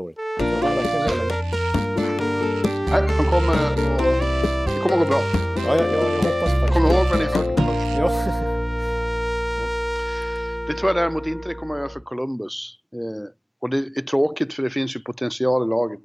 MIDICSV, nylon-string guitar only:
0, 0, Header, 1, 3, 480
1, 0, Start_track
1, 0, Key_signature, -2, "major"
1, 0, Tempo, 449438
1, 424, Time_signature, 4, 2, 24, 8
1, 15033, End_track
2, 0, Start_track
2, 0, Title_t, "Nylon-string guitar"
2, 0, Program_c, 0, 24
2, 412, Note_on_c, 0, 53, 71
2, 419, Note_on_c, 0, 58, 64
2, 427, Note_on_c, 0, 62, 78
2, 430, Note_on_c, 0, 65, 82
2, 643, Note_off_c, 0, 65, 0
2, 648, Note_off_c, 0, 53, 0
2, 652, Note_off_c, 0, 58, 0
2, 652, Note_off_c, 0, 62, 0
2, 655, Note_on_c, 0, 65, 67
2, 665, Note_on_c, 0, 62, 66
2, 677, Note_on_c, 0, 58, 49
2, 1370, Note_off_c, 0, 65, 0
2, 1375, Note_off_c, 0, 58, 0
2, 1376, Note_off_c, 0, 62, 0
2, 1845, Note_on_c, 0, 53, 44
2, 1856, Note_on_c, 0, 58, 43
2, 1863, Note_on_c, 0, 62, 46
2, 1870, Note_on_c, 0, 65, 47
2, 2076, Note_off_c, 0, 65, 0
2, 2085, Note_off_c, 0, 53, 0
2, 2087, Note_off_c, 0, 62, 0
2, 2089, Note_on_c, 0, 65, 60
2, 2090, Note_off_c, 0, 58, 0
2, 2099, Note_on_c, 0, 62, 55
2, 2111, Note_on_c, 0, 58, 54
2, 2327, Note_off_c, 0, 65, 0
2, 2332, Note_off_c, 0, 62, 0
2, 2334, Note_off_c, 0, 58, 0
2, 2334, Note_on_c, 0, 50, 64
2, 2343, Note_on_c, 0, 55, 74
2, 2346, Note_on_c, 0, 58, 70
2, 2351, Note_on_c, 0, 62, 74
2, 2356, Note_on_c, 0, 69, 68
2, 2558, Note_off_c, 0, 69, 0
2, 2567, Note_off_c, 0, 62, 0
2, 2569, Note_off_c, 0, 50, 0
2, 2570, Note_off_c, 0, 58, 0
2, 2571, Note_on_c, 0, 69, 70
2, 2573, Note_off_c, 0, 55, 0
2, 2580, Note_on_c, 0, 62, 63
2, 2583, Note_on_c, 0, 58, 58
2, 2590, Note_on_c, 0, 55, 58
2, 3287, Note_off_c, 0, 69, 0
2, 3290, Note_off_c, 0, 58, 0
2, 3291, Note_off_c, 0, 62, 0
2, 3299, Note_off_c, 0, 55, 0
2, 3773, Note_on_c, 0, 55, 48
2, 3787, Note_on_c, 0, 58, 47
2, 3790, Note_on_c, 0, 62, 50
2, 3797, Note_on_c, 0, 69, 51
2, 4005, Note_off_c, 0, 69, 0
2, 4008, Note_off_c, 0, 55, 0
2, 4009, Note_off_c, 0, 62, 0
2, 4015, Note_off_c, 0, 58, 0
2, 4017, Note_on_c, 0, 69, 59
2, 4022, Note_on_c, 0, 62, 69
2, 4031, Note_on_c, 0, 58, 62
2, 4034, Note_on_c, 0, 55, 52
2, 4246, Note_off_c, 0, 55, 0
2, 4249, Note_on_c, 0, 48, 70
2, 4250, Note_off_c, 0, 69, 0
2, 4252, Note_off_c, 0, 62, 0
2, 4254, Note_off_c, 0, 58, 0
2, 4254, Note_on_c, 0, 52, 61
2, 4259, Note_on_c, 0, 55, 65
2, 4265, Note_on_c, 0, 60, 79
2, 4270, Note_on_c, 0, 64, 76
2, 4481, Note_off_c, 0, 64, 0
2, 4485, Note_off_c, 0, 48, 0
2, 4486, Note_off_c, 0, 60, 0
2, 4488, Note_off_c, 0, 52, 0
2, 4490, Note_off_c, 0, 55, 0
2, 4494, Note_on_c, 0, 64, 68
2, 4499, Note_on_c, 0, 60, 62
2, 4509, Note_on_c, 0, 55, 57
2, 4515, Note_on_c, 0, 52, 57
2, 5207, Note_off_c, 0, 64, 0
2, 5213, Note_off_c, 0, 52, 0
2, 5214, Note_off_c, 0, 55, 0
2, 5227, Note_off_c, 0, 60, 0
2, 5697, Note_on_c, 0, 52, 47
2, 5708, Note_on_c, 0, 55, 44
2, 5713, Note_on_c, 0, 60, 49
2, 5719, Note_on_c, 0, 64, 54
2, 5919, Note_off_c, 0, 64, 0
2, 5928, Note_off_c, 0, 52, 0
2, 5928, Note_off_c, 0, 60, 0
2, 5932, Note_on_c, 0, 64, 65
2, 5934, Note_off_c, 0, 55, 0
2, 5941, Note_on_c, 0, 60, 60
2, 5945, Note_on_c, 0, 55, 59
2, 5953, Note_on_c, 0, 52, 53
2, 6165, Note_off_c, 0, 64, 0
2, 6168, Note_off_c, 0, 52, 0
2, 6170, Note_off_c, 0, 60, 0
2, 6172, Note_off_c, 0, 55, 0
2, 6172, Note_on_c, 0, 50, 68
2, 6179, Note_on_c, 0, 57, 73
2, 6187, Note_on_c, 0, 60, 74
2, 6191, Note_on_c, 0, 65, 76
2, 6402, Note_off_c, 0, 65, 0
2, 6405, Note_off_c, 0, 50, 0
2, 6408, Note_off_c, 0, 57, 0
2, 6413, Note_off_c, 0, 60, 0
2, 6415, Note_on_c, 0, 65, 66
2, 6431, Note_on_c, 0, 60, 61
2, 6435, Note_on_c, 0, 57, 53
2, 7126, Note_off_c, 0, 65, 0
2, 7130, Note_off_c, 0, 57, 0
2, 7131, Note_off_c, 0, 60, 0
2, 7602, Note_on_c, 0, 50, 43
2, 7614, Note_on_c, 0, 57, 51
2, 7617, Note_on_c, 0, 60, 48
2, 7626, Note_on_c, 0, 65, 50
2, 7835, Note_off_c, 0, 65, 0
2, 7840, Note_off_c, 0, 50, 0
2, 7846, Note_off_c, 0, 57, 0
2, 7847, Note_off_c, 0, 60, 0
2, 7848, Note_on_c, 0, 65, 61
2, 7859, Note_on_c, 0, 60, 66
2, 7871, Note_on_c, 0, 57, 54
2, 8082, Note_off_c, 0, 65, 0
2, 8085, Note_on_c, 0, 46, 70
2, 8088, Note_off_c, 0, 60, 0
2, 8094, Note_off_c, 0, 57, 0
2, 8095, Note_on_c, 0, 53, 72
2, 8104, Note_on_c, 0, 58, 66
2, 8111, Note_on_c, 0, 62, 72
2, 8117, Note_on_c, 0, 65, 65
2, 12834, Note_off_c, 0, 46, 0
2, 12843, Note_off_c, 0, 53, 0
2, 12853, Note_off_c, 0, 58, 0
2, 12860, Note_off_c, 0, 62, 0
2, 12866, Note_off_c, 0, 65, 0
2, 15033, End_track
3, 0, Start_track
3, 0, Title_t, "Muted nylon-string guitar strokes"
3, 1375, Note_on_c, 9, 29, 57
3, 1482, Note_off_c, 9, 29, 0
3, 3295, Note_on_c, 9, 29, 53
3, 3402, Note_off_c, 9, 29, 0
3, 5220, Note_on_c, 9, 29, 58
3, 5327, Note_off_c, 9, 29, 0
3, 7137, Note_on_c, 9, 29, 59
3, 7244, Note_off_c, 9, 29, 0
3, 15033, End_track
0, 0, End_of_file